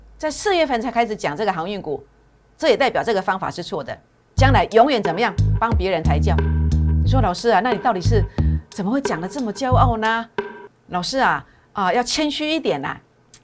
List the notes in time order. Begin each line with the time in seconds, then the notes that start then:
Already playing: G#1
4.38 G#1
4.71 closed hi-hat
5.05 cross-stick
5.38 G#1, closed hi-hat
5.72 kick
6.05 D#2, closed hi-hat
6.38 cross-stick
6.72 D#2, closed hi-hat
7.05 G#1
7.39 closed hi-hat
7.72 cross-stick
8.05 G#1, closed hi-hat
8.38 D#2, kick
8.72 closed hi-hat
9.05 cross-stick
9.38 closed hi-hat
9.72 G#1
10.05 closed hi-hat
10.38 cross-stick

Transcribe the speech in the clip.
在四月份才开始讲这个航运股，这也代表这个方法是错的，将来永远怎么样帮别人抬轿？你说老师啊，那你到底是怎么会讲的这么骄傲呢？老师啊，啊，要谦虚一点啦。